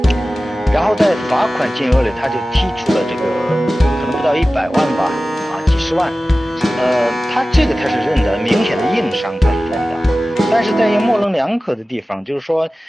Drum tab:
RD |x-x-x-x-x-x-x-x-x-x-x---|x-x-x-x-x-x-x-x-x-x-x-x-|x-x-x-x-x-x-x-x-x-x-x-x-|
SD |------o---o-------o----o|------o---o-------o-----|------o---o-----o-o-----|
T1 |----------------------o-|------------------------|------------------------|
BD |o---o-------o---o-------|o---o-------o---o-------|o---o-------o---o-------|